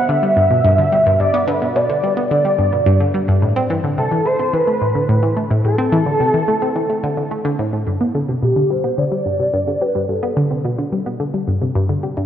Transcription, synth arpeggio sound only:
0.09 D3
0.23 G3
0.37 G2
0.50 B2
0.64 G2
0.78 D3
0.92 G3
1.06 G2
1.20 G2
1.34 B3
1.48 D3
1.62 B2
1.76 B2
1.89 D3
2.03 G3
2.17 B3
2.31 D3
2.45 G3
2.59 G2
2.73 B2
2.87 G2
3.00 D3
3.14 G3
3.28 G2
3.42 A2
3.56 C4
3.70 E3
3.84 D3
3.98 C3
4.12 E3
4.26 A3
4.39 C4
4.53 E3
4.67 A3
4.81 A2
4.95 D3
5.09 A2
5.23 E3
5.37 A3
5.50 A2
5.64 A2
5.78 C4
5.92 E3
6.06 D3
6.20 C3
6.34 E3
6.48 A3
6.62 C4
6.76 E3
6.90 A3
7.03 D3
7.17 D3
7.31 A3
7.45 D3
7.59 A2
7.73 A2
7.87 G2
8.01 B3
8.15 D3
8.29 C3
8.42 B2
8.56 D3
8.70 G3
8.84 B3
8.98 D3
9.12 G3
9.26 G2
9.40 C3
9.53 G2
9.67 D3
9.81 G3
9.95 G2
10.09 G2
10.23 B3
10.37 D3
10.51 C3
10.65 B2
10.79 D3
10.92 G3
11.06 B3
11.20 D3
11.34 G3
11.48 G2
11.62 C3
11.76 G2
11.90 D3
12.03 G3
12.17 G2

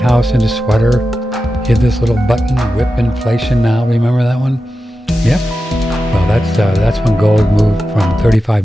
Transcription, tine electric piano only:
Already playing: A3 C5 G5
0.29 A3
0.51 C5
0.93 A3
1.34 G5
1.76 B3
2.17 F#5
2.37 B3
2.59 D#5
2.80 F#5
3.00 B3
3.21 D#5
5.09 E3
5.51 B5
5.71 E3
5.92 E5
6.13 B5
6.34 E3
6.55 E5
6.96 E3
7.18 E5
7.59 E3
8.00 B5

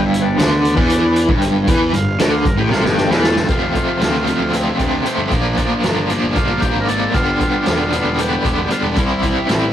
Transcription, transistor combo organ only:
0.06 E4
0.22 B3 D4
1.90 E5
1.95 F5
2.20 D5
2.33 F5
2.47 A#4
2.59 G4
2.73 F4
2.85 G4
2.96 D4 G4
3.11 A#3
3.23 F3 A3 A4
3.49 F4
4.01 F4
4.51 E4
4.78 D4
4.99 D4
5.06 C4
5.30 D4
6.35 F4
6.60 G4
6.81 A#4
6.87 A4
7.14 F4
7.40 F4
7.67 F4
8.19 G4
8.45 E4
8.65 G4
8.71 F4
8.98 E4

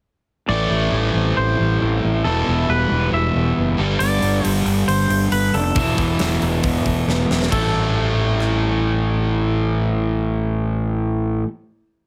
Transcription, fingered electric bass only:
0.48 A1
0.70 A1
0.92 A1
1.14 A1
1.37 A1
1.60 A1
1.82 A1
2.04 A1
2.25 E1
2.48 E1
2.68 E1
2.91 E1
3.12 E1
3.35 E1
3.57 F#1
3.79 G1
4.00 G1
4.22 G1
4.45 G1
4.65 G1
4.88 G1
5.09 G1
5.32 G1
5.54 F1
5.76 E1
5.98 E1
6.20 E1
6.42 E1
6.64 E1
6.86 E1
7.08 E1
7.30 E1
7.52 A1

